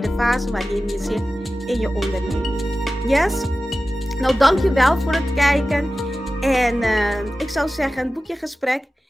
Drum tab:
SH |x-xxxxxxx-xxx-xx|x-xxxxxxx-xxx-xx|x-xxxxxxx-xxx-xx|x-xxxxxxx-xxxxxx|
CL |----------------|-x--------x---x-|----------------|-x--------x---x-|
SD |----o---------o-|----o---------o-|----o---------o-|----o---------o-|
BD |o-------o-o-----|o-------o-o---o-|o-------o-o-----|o-------o-o---o-|